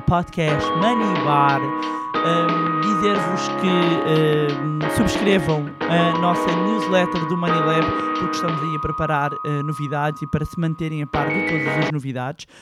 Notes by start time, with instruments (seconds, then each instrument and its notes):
0.47 upright bass G#1, grand piano D#3 G#3 B3 D#4, kick, closed hi-hat
0.64 glockenspiel C#6
0.81 glockenspiel B5, kick, closed hi-hat
0.99 grand piano D#3 G#3 B3 D#4, snare
1.15 snare, closed hi-hat
1.48 upright bass B1, closed hi-hat
1.82 closed hi-hat
2.14 upright bass B1, grand piano D#3 G#3 B3 D#4, glockenspiel D#6, kick, closed hi-hat
2.49 snare, closed hi-hat
2.67 kick
2.83 closed hi-hat
3.00 upright bass B1
3.15 upright bass C#2, grand piano F3 G#3 C#4 D#4, kick, closed hi-hat
3.49 closed hi-hat
3.67 grand piano F3 G#3 C#4 D#4
3.82 snare, closed hi-hat
4.16 upright bass F2, kick, closed hi-hat
4.33 kick
4.49 closed hi-hat
4.81 upright bass C#2, grand piano F3 G#3 C#4 D#4, kick, closed hi-hat
5.01 snare
5.15 snare, closed hi-hat
5.33 kick
5.49 closed hi-hat
5.67 upright bass F#1
5.80 upright bass G#1, grand piano D#3 G#3 B3 D#4, kick, closed hi-hat
5.99 glockenspiel C#6
6.14 glockenspiel B5, kick, closed hi-hat
6.32 grand piano D#3 G#3 B3 D#4, snare
6.48 snare, closed hi-hat
6.82 upright bass B1, closed hi-hat
7.15 closed hi-hat
7.47 upright bass B1, grand piano D#3 G#3 B3 D#4, glockenspiel D#6, kick, closed hi-hat
7.82 snare, closed hi-hat
8.00 kick
8.15 closed hi-hat
8.33 upright bass B1
8.48 kick, snare
11.14 upright bass G#1, grand piano D#3 G#3 B3 D#4, kick, closed hi-hat
11.30 glockenspiel C#7
11.47 glockenspiel B6, kick, closed hi-hat
11.65 grand piano D#3 G#3 B3 D#4, snare
11.82 snare, closed hi-hat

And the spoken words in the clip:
podcast Money Bar. Um, dizer-vos que um, subscrevam a nossa newsletter do Money Lab, porque estamos aí a preparar uh, novidades e para se manterem a par de todas as novidades.